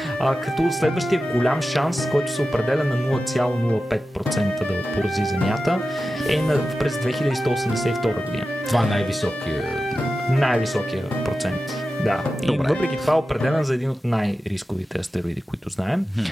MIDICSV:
0, 0, Header, 1, 7, 480
1, 0, Start_track
1, 0, Key_signature, -3, "minor"
1, 0, Tempo, 380711
1, 1055, Time_signature, 3, 2, 24, 8
1, 17182, End_track
2, 0, Start_track
2, 0, Title_t, "Recorder"
2, 0, Program_c, 0, 74
2, 88, Note_on_c, 0, 74, 73
2, 314, Note_off_c, 0, 74, 0
2, 341, Note_on_c, 0, 75, 82
2, 563, Note_on_c, 0, 79, 92
2, 582, Note_off_c, 0, 75, 0
2, 1049, Note_on_c, 0, 77, 90
2, 1068, Note_off_c, 0, 79, 0
2, 1129, Note_on_c, 0, 79, 77
2, 1148, Note_off_c, 0, 77, 0
2, 1233, Note_on_c, 0, 77, 91
2, 1252, Note_off_c, 0, 79, 0
2, 1529, Note_on_c, 0, 75, 83
2, 1548, Note_off_c, 0, 77, 0
2, 2024, Note_on_c, 0, 74, 75
2, 2043, Note_off_c, 0, 75, 0
2, 2260, Note_off_c, 0, 74, 0
2, 2513, Note_on_c, 0, 75, 94
2, 2952, Note_off_c, 0, 75, 0
2, 2981, Note_on_c, 0, 74, 72
2, 3224, Note_on_c, 0, 75, 79
2, 3243, Note_off_c, 0, 74, 0
2, 3473, Note_on_c, 0, 74, 80
2, 3492, Note_off_c, 0, 75, 0
2, 3964, Note_on_c, 0, 72, 75
2, 3983, Note_off_c, 0, 74, 0
2, 4912, Note_off_c, 0, 72, 0
2, 5362, Note_on_c, 0, 75, 93
2, 5855, Note_on_c, 0, 74, 85
2, 5874, Note_off_c, 0, 75, 0
2, 6087, Note_off_c, 0, 74, 0
2, 6094, Note_on_c, 0, 75, 94
2, 6331, Note_on_c, 0, 79, 97
2, 6350, Note_off_c, 0, 75, 0
2, 6801, Note_off_c, 0, 79, 0
2, 6808, Note_on_c, 0, 77, 106
2, 7260, Note_off_c, 0, 77, 0
2, 7324, Note_on_c, 0, 75, 87
2, 7760, Note_off_c, 0, 75, 0
2, 7805, Note_on_c, 0, 74, 93
2, 8026, Note_on_c, 0, 72, 87
2, 8045, Note_off_c, 0, 74, 0
2, 8263, Note_off_c, 0, 72, 0
2, 8269, Note_on_c, 0, 75, 100
2, 8712, Note_off_c, 0, 75, 0
2, 8730, Note_on_c, 0, 74, 77
2, 8958, Note_off_c, 0, 74, 0
2, 8975, Note_on_c, 0, 75, 89
2, 9211, Note_on_c, 0, 82, 87
2, 9230, Note_off_c, 0, 75, 0
2, 9270, Note_on_c, 0, 79, 95
2, 9282, Note_off_c, 0, 82, 0
2, 9696, Note_off_c, 0, 79, 0
2, 9711, Note_on_c, 0, 77, 96
2, 10187, Note_off_c, 0, 77, 0
2, 10187, Note_on_c, 0, 77, 79
2, 10236, Note_on_c, 0, 75, 85
2, 10248, Note_off_c, 0, 77, 0
2, 10664, Note_off_c, 0, 75, 0
2, 10673, Note_on_c, 0, 74, 91
2, 10908, Note_on_c, 0, 72, 79
2, 10927, Note_off_c, 0, 74, 0
2, 11160, Note_on_c, 0, 75, 94
2, 11179, Note_off_c, 0, 72, 0
2, 11647, Note_on_c, 0, 74, 79
2, 11666, Note_off_c, 0, 75, 0
2, 11873, Note_on_c, 0, 75, 86
2, 11892, Note_off_c, 0, 74, 0
2, 12112, Note_on_c, 0, 79, 92
2, 12131, Note_off_c, 0, 75, 0
2, 12586, Note_off_c, 0, 79, 0
2, 12600, Note_on_c, 0, 77, 101
2, 13037, Note_off_c, 0, 77, 0
2, 13066, Note_on_c, 0, 75, 81
2, 13549, Note_on_c, 0, 74, 83
2, 13568, Note_off_c, 0, 75, 0
2, 13785, Note_off_c, 0, 74, 0
2, 14040, Note_on_c, 0, 75, 90
2, 14524, Note_on_c, 0, 74, 76
2, 14542, Note_off_c, 0, 75, 0
2, 14749, Note_off_c, 0, 74, 0
2, 14756, Note_on_c, 0, 75, 76
2, 14992, Note_on_c, 0, 74, 81
2, 15011, Note_off_c, 0, 75, 0
2, 15439, Note_on_c, 0, 72, 59
2, 15458, Note_off_c, 0, 74, 0
2, 15532, Note_on_c, 0, 74, 65
2, 15551, Note_off_c, 0, 72, 0
2, 15632, Note_on_c, 0, 72, 60
2, 15651, Note_off_c, 0, 74, 0
2, 15745, Note_on_c, 0, 74, 56
2, 15764, Note_off_c, 0, 72, 0
2, 15841, Note_on_c, 0, 72, 66
2, 15860, Note_off_c, 0, 74, 0
2, 15941, Note_on_c, 0, 74, 59
2, 15959, Note_off_c, 0, 72, 0
2, 16099, Note_on_c, 0, 72, 71
2, 16118, Note_off_c, 0, 74, 0
2, 16436, Note_off_c, 0, 72, 0
2, 16877, Note_on_c, 0, 75, 75
2, 16924, Note_on_c, 0, 74, 82
2, 16936, Note_off_c, 0, 75, 0
2, 17130, Note_on_c, 0, 75, 74
2, 17149, Note_off_c, 0, 74, 0
2, 17182, Note_off_c, 0, 75, 0
2, 17182, End_track
3, 0, Start_track
3, 0, Title_t, "Shawm"
3, 0, Program_c, 1, 111
3, 59, Note_on_c, 1, 74, 73
3, 299, Note_off_c, 1, 74, 0
3, 332, Note_on_c, 1, 75, 69
3, 562, Note_on_c, 1, 79, 75
3, 581, Note_off_c, 1, 75, 0
3, 1041, Note_on_c, 1, 77, 78
3, 1060, Note_off_c, 1, 79, 0
3, 1212, Note_off_c, 1, 77, 0
3, 1220, Note_on_c, 1, 77, 72
3, 1508, Note_off_c, 1, 77, 0
3, 1520, Note_on_c, 1, 75, 76
3, 1974, Note_off_c, 1, 75, 0
3, 2003, Note_on_c, 1, 74, 73
3, 2232, Note_off_c, 1, 74, 0
3, 2491, Note_on_c, 1, 75, 79
3, 2959, Note_on_c, 1, 74, 74
3, 2978, Note_off_c, 1, 75, 0
3, 3448, Note_off_c, 1, 74, 0
3, 3456, Note_on_c, 1, 74, 72
3, 3924, Note_on_c, 1, 72, 63
3, 3943, Note_off_c, 1, 74, 0
3, 4892, Note_off_c, 1, 72, 0
3, 5375, Note_on_c, 1, 75, 85
3, 5828, Note_on_c, 1, 74, 87
3, 5847, Note_off_c, 1, 75, 0
3, 6297, Note_on_c, 1, 79, 96
3, 6316, Note_off_c, 1, 74, 0
3, 6531, Note_off_c, 1, 79, 0
3, 6539, Note_on_c, 1, 79, 78
3, 6766, Note_off_c, 1, 79, 0
3, 6774, Note_on_c, 1, 77, 92
3, 7242, Note_off_c, 1, 77, 0
3, 7270, Note_on_c, 1, 75, 85
3, 7755, Note_on_c, 1, 74, 86
3, 7773, Note_off_c, 1, 75, 0
3, 8002, Note_off_c, 1, 74, 0
3, 8010, Note_on_c, 1, 72, 74
3, 8264, Note_on_c, 1, 75, 83
3, 8282, Note_off_c, 1, 72, 0
3, 8479, Note_off_c, 1, 75, 0
3, 8487, Note_on_c, 1, 75, 74
3, 8703, Note_off_c, 1, 75, 0
3, 8710, Note_on_c, 1, 74, 83
3, 8973, Note_on_c, 1, 75, 75
3, 8992, Note_off_c, 1, 74, 0
3, 9214, Note_on_c, 1, 79, 90
3, 9233, Note_off_c, 1, 75, 0
3, 9695, Note_on_c, 1, 77, 90
3, 9714, Note_off_c, 1, 79, 0
3, 10187, Note_on_c, 1, 75, 80
3, 10206, Note_off_c, 1, 77, 0
3, 10665, Note_on_c, 1, 74, 75
3, 10684, Note_off_c, 1, 75, 0
3, 10879, Note_off_c, 1, 74, 0
3, 10887, Note_on_c, 1, 72, 61
3, 10998, Note_off_c, 1, 72, 0
3, 11138, Note_on_c, 1, 75, 80
3, 11586, Note_off_c, 1, 75, 0
3, 11616, Note_on_c, 1, 74, 78
3, 12065, Note_off_c, 1, 74, 0
3, 12090, Note_on_c, 1, 79, 78
3, 12170, Note_on_c, 1, 81, 72
3, 12189, Note_off_c, 1, 79, 0
3, 12269, Note_on_c, 1, 79, 86
3, 12288, Note_off_c, 1, 81, 0
3, 12566, Note_on_c, 1, 77, 86
3, 12585, Note_off_c, 1, 79, 0
3, 13043, Note_off_c, 1, 77, 0
3, 13051, Note_on_c, 1, 75, 74
3, 13530, Note_on_c, 1, 74, 79
3, 13549, Note_off_c, 1, 75, 0
3, 13775, Note_off_c, 1, 74, 0
3, 13998, Note_on_c, 1, 75, 84
3, 14232, Note_off_c, 1, 75, 0
3, 14504, Note_on_c, 1, 74, 74
3, 14716, Note_off_c, 1, 74, 0
3, 14723, Note_on_c, 1, 75, 69
3, 14969, Note_on_c, 1, 74, 69
3, 14988, Note_off_c, 1, 75, 0
3, 15198, Note_off_c, 1, 74, 0
3, 15205, Note_on_c, 1, 74, 62
3, 15435, Note_off_c, 1, 74, 0
3, 16054, Note_on_c, 1, 72, 85
3, 16388, Note_off_c, 1, 72, 0
3, 16893, Note_on_c, 1, 74, 68
3, 17123, Note_on_c, 1, 75, 67
3, 17142, Note_off_c, 1, 74, 0
3, 17182, Note_off_c, 1, 75, 0
3, 17182, End_track
4, 0, Start_track
4, 0, Title_t, "Viola"
4, 0, Program_c, 2, 41
4, 91, Note_on_c, 2, 62, 66
4, 295, Note_off_c, 2, 62, 0
4, 302, Note_on_c, 2, 63, 71
4, 573, Note_on_c, 2, 67, 76
4, 592, Note_off_c, 2, 63, 0
4, 1044, Note_on_c, 2, 65, 81
4, 1063, Note_off_c, 2, 67, 0
4, 1198, Note_off_c, 2, 65, 0
4, 1205, Note_on_c, 2, 65, 74
4, 1501, Note_off_c, 2, 65, 0
4, 1531, Note_on_c, 2, 63, 70
4, 2023, Note_on_c, 2, 62, 75
4, 2041, Note_off_c, 2, 63, 0
4, 2260, Note_off_c, 2, 62, 0
4, 2489, Note_on_c, 2, 63, 79
4, 2716, Note_off_c, 2, 63, 0
4, 2747, Note_on_c, 2, 63, 72
4, 2968, Note_on_c, 2, 62, 69
4, 2987, Note_off_c, 2, 63, 0
4, 3219, Note_on_c, 2, 63, 70
4, 3238, Note_off_c, 2, 62, 0
4, 3471, Note_on_c, 2, 62, 73
4, 3490, Note_off_c, 2, 63, 0
4, 3681, Note_off_c, 2, 62, 0
4, 3689, Note_on_c, 2, 62, 66
4, 3916, Note_off_c, 2, 62, 0
4, 3923, Note_on_c, 2, 60, 64
4, 4841, Note_off_c, 2, 60, 0
4, 5364, Note_on_c, 2, 63, 85
4, 5594, Note_off_c, 2, 63, 0
4, 5608, Note_on_c, 2, 63, 78
4, 5816, Note_off_c, 2, 63, 0
4, 5824, Note_on_c, 2, 62, 72
4, 6102, Note_on_c, 2, 63, 83
4, 6121, Note_off_c, 2, 62, 0
4, 6344, Note_on_c, 2, 67, 85
4, 6362, Note_off_c, 2, 63, 0
4, 6834, Note_on_c, 2, 65, 80
4, 6853, Note_off_c, 2, 67, 0
4, 7061, Note_off_c, 2, 65, 0
4, 7068, Note_on_c, 2, 65, 83
4, 7302, Note_on_c, 2, 63, 78
4, 7321, Note_off_c, 2, 65, 0
4, 7764, Note_off_c, 2, 63, 0
4, 7772, Note_on_c, 2, 62, 88
4, 7999, Note_off_c, 2, 62, 0
4, 8017, Note_on_c, 2, 60, 75
4, 8243, Note_on_c, 2, 63, 89
4, 8262, Note_off_c, 2, 60, 0
4, 8484, Note_off_c, 2, 63, 0
4, 8491, Note_on_c, 2, 63, 84
4, 8741, Note_on_c, 2, 62, 76
4, 8760, Note_off_c, 2, 63, 0
4, 8975, Note_on_c, 2, 63, 72
4, 8994, Note_off_c, 2, 62, 0
4, 9204, Note_off_c, 2, 63, 0
4, 9212, Note_on_c, 2, 67, 85
4, 9697, Note_on_c, 2, 65, 90
4, 9716, Note_off_c, 2, 67, 0
4, 10173, Note_on_c, 2, 63, 82
4, 10192, Note_off_c, 2, 65, 0
4, 10417, Note_off_c, 2, 63, 0
4, 10423, Note_on_c, 2, 63, 76
4, 10668, Note_on_c, 2, 62, 81
4, 10687, Note_off_c, 2, 63, 0
4, 10923, Note_on_c, 2, 60, 71
4, 10942, Note_off_c, 2, 62, 0
4, 11165, Note_on_c, 2, 63, 78
4, 11184, Note_off_c, 2, 60, 0
4, 11377, Note_off_c, 2, 63, 0
4, 11384, Note_on_c, 2, 63, 72
4, 11622, Note_on_c, 2, 62, 66
4, 11640, Note_off_c, 2, 63, 0
4, 11882, Note_on_c, 2, 63, 74
4, 11901, Note_off_c, 2, 62, 0
4, 12098, Note_on_c, 2, 67, 88
4, 12117, Note_off_c, 2, 63, 0
4, 12579, Note_off_c, 2, 67, 0
4, 12586, Note_on_c, 2, 65, 80
4, 13069, Note_on_c, 2, 63, 77
4, 13088, Note_off_c, 2, 65, 0
4, 13562, Note_on_c, 2, 62, 70
4, 13581, Note_off_c, 2, 63, 0
4, 13792, Note_off_c, 2, 62, 0
4, 14012, Note_on_c, 2, 63, 82
4, 14502, Note_on_c, 2, 62, 72
4, 14521, Note_off_c, 2, 63, 0
4, 14746, Note_on_c, 2, 63, 78
4, 14765, Note_off_c, 2, 62, 0
4, 14987, Note_on_c, 2, 62, 69
4, 15006, Note_off_c, 2, 63, 0
4, 15463, Note_off_c, 2, 62, 0
4, 16053, Note_on_c, 2, 60, 80
4, 16387, Note_off_c, 2, 60, 0
4, 16899, Note_on_c, 2, 62, 68
4, 17115, Note_on_c, 2, 63, 73
4, 17134, Note_off_c, 2, 62, 0
4, 17182, Note_off_c, 2, 63, 0
4, 17182, End_track
5, 0, Start_track
5, 0, Title_t, "Viola da gamba"
5, 0, Program_c, 3, 42
5, 0, Note_on_c, 3, 48, 71
5, 5376, Note_off_c, 3, 48, 0
5, 5383, Note_on_c, 3, 48, 72
5, 11113, Note_off_c, 3, 48, 0
5, 11121, Note_on_c, 3, 48, 74
5, 16858, Note_off_c, 3, 48, 0
5, 16865, Note_on_c, 3, 48, 70
5, 17182, Note_off_c, 3, 48, 0
5, 17182, End_track
6, 0, Start_track
6, 0, Title_t, "Frame drum"
6, 332, Note_on_c, 9, 64, 70
6, 458, Note_off_c, 9, 64, 0
6, 1058, Note_on_c, 9, 64, 77
6, 1184, Note_off_c, 9, 64, 0
6, 1289, Note_on_c, 9, 64, 25
6, 1415, Note_off_c, 9, 64, 0
6, 1766, Note_on_c, 9, 64, 60
6, 1892, Note_off_c, 9, 64, 0
6, 2494, Note_on_c, 9, 64, 76
6, 2620, Note_off_c, 9, 64, 0
6, 2734, Note_on_c, 9, 64, 24
6, 2861, Note_off_c, 9, 64, 0
6, 3230, Note_on_c, 9, 64, 62
6, 3356, Note_off_c, 9, 64, 0
6, 3945, Note_on_c, 9, 64, 77
6, 4071, Note_off_c, 9, 64, 0
6, 4201, Note_on_c, 9, 64, 24
6, 4327, Note_off_c, 9, 64, 0
6, 4658, Note_on_c, 9, 64, 60
6, 4784, Note_off_c, 9, 64, 0
6, 5137, Note_on_c, 9, 64, 24
6, 5263, Note_off_c, 9, 64, 0
6, 5370, Note_on_c, 9, 64, 94
6, 5496, Note_off_c, 9, 64, 0
6, 5630, Note_on_c, 9, 64, 28
6, 5756, Note_off_c, 9, 64, 0
6, 6113, Note_on_c, 9, 64, 70
6, 6239, Note_off_c, 9, 64, 0
6, 6823, Note_on_c, 9, 64, 100
6, 6949, Note_off_c, 9, 64, 0
6, 7065, Note_on_c, 9, 64, 30
6, 7191, Note_off_c, 9, 64, 0
6, 7546, Note_on_c, 9, 64, 71
6, 7672, Note_off_c, 9, 64, 0
6, 8272, Note_on_c, 9, 64, 71
6, 8398, Note_off_c, 9, 64, 0
6, 8508, Note_on_c, 9, 64, 21
6, 8634, Note_off_c, 9, 64, 0
6, 9001, Note_on_c, 9, 64, 61
6, 9127, Note_off_c, 9, 64, 0
6, 9707, Note_on_c, 9, 64, 75
6, 9833, Note_off_c, 9, 64, 0
6, 9950, Note_on_c, 9, 64, 27
6, 10076, Note_off_c, 9, 64, 0
6, 10665, Note_on_c, 9, 64, 28
6, 10791, Note_off_c, 9, 64, 0
6, 11130, Note_on_c, 9, 64, 91
6, 11256, Note_off_c, 9, 64, 0
6, 11390, Note_on_c, 9, 64, 26
6, 11516, Note_off_c, 9, 64, 0
6, 11868, Note_on_c, 9, 64, 73
6, 11994, Note_off_c, 9, 64, 0
6, 12581, Note_on_c, 9, 64, 90
6, 12707, Note_off_c, 9, 64, 0
6, 12824, Note_on_c, 9, 64, 27
6, 12950, Note_off_c, 9, 64, 0
6, 13285, Note_on_c, 9, 64, 75
6, 13411, Note_off_c, 9, 64, 0
6, 14008, Note_on_c, 9, 64, 82
6, 14134, Note_off_c, 9, 64, 0
6, 14262, Note_on_c, 9, 64, 29
6, 14388, Note_off_c, 9, 64, 0
6, 14740, Note_on_c, 9, 64, 81
6, 14866, Note_off_c, 9, 64, 0
6, 15451, Note_on_c, 9, 64, 97
6, 15577, Note_off_c, 9, 64, 0
6, 16172, Note_on_c, 9, 64, 70
6, 16298, Note_off_c, 9, 64, 0
6, 16659, Note_on_c, 9, 64, 25
6, 16786, Note_off_c, 9, 64, 0
6, 16898, Note_on_c, 9, 64, 80
6, 17024, Note_off_c, 9, 64, 0
6, 17182, End_track
7, 0, Start_track
7, 0, Title_t, "Riq"
7, 5375, Note_on_c, 9, 54, 75
7, 5501, Note_off_c, 9, 54, 0
7, 5859, Note_on_c, 9, 54, 20
7, 5985, Note_off_c, 9, 54, 0
7, 6098, Note_on_c, 9, 54, 53
7, 6224, Note_off_c, 9, 54, 0
7, 6586, Note_on_c, 9, 54, 25
7, 6712, Note_off_c, 9, 54, 0
7, 6817, Note_on_c, 9, 54, 67
7, 6943, Note_off_c, 9, 54, 0
7, 7302, Note_on_c, 9, 54, 20
7, 7429, Note_off_c, 9, 54, 0
7, 7536, Note_on_c, 9, 54, 52
7, 7662, Note_off_c, 9, 54, 0
7, 8010, Note_on_c, 9, 54, 21
7, 8137, Note_off_c, 9, 54, 0
7, 8256, Note_on_c, 9, 54, 63
7, 8382, Note_off_c, 9, 54, 0
7, 8739, Note_on_c, 9, 54, 20
7, 8865, Note_off_c, 9, 54, 0
7, 8979, Note_on_c, 9, 54, 50
7, 9105, Note_off_c, 9, 54, 0
7, 9464, Note_on_c, 9, 54, 22
7, 9590, Note_off_c, 9, 54, 0
7, 9700, Note_on_c, 9, 54, 63
7, 9826, Note_off_c, 9, 54, 0
7, 9946, Note_on_c, 9, 54, 19
7, 10072, Note_off_c, 9, 54, 0
7, 10419, Note_on_c, 9, 54, 47
7, 10545, Note_off_c, 9, 54, 0
7, 11142, Note_on_c, 9, 54, 58
7, 11268, Note_off_c, 9, 54, 0
7, 11622, Note_on_c, 9, 54, 19
7, 11748, Note_off_c, 9, 54, 0
7, 12587, Note_on_c, 9, 54, 62
7, 12713, Note_off_c, 9, 54, 0
7, 13059, Note_on_c, 9, 54, 19
7, 13185, Note_off_c, 9, 54, 0
7, 13293, Note_on_c, 9, 54, 49
7, 13419, Note_off_c, 9, 54, 0
7, 13780, Note_on_c, 9, 54, 20
7, 13906, Note_off_c, 9, 54, 0
7, 14015, Note_on_c, 9, 54, 63
7, 14141, Note_off_c, 9, 54, 0
7, 14494, Note_on_c, 9, 54, 18
7, 14620, Note_off_c, 9, 54, 0
7, 14732, Note_on_c, 9, 54, 47
7, 14859, Note_off_c, 9, 54, 0
7, 15218, Note_on_c, 9, 54, 19
7, 15344, Note_off_c, 9, 54, 0
7, 15450, Note_on_c, 9, 54, 56
7, 15576, Note_off_c, 9, 54, 0
7, 15694, Note_on_c, 9, 54, 19
7, 15820, Note_off_c, 9, 54, 0
7, 15937, Note_on_c, 9, 54, 18
7, 16063, Note_off_c, 9, 54, 0
7, 16174, Note_on_c, 9, 54, 46
7, 16300, Note_off_c, 9, 54, 0
7, 17182, End_track
0, 0, End_of_file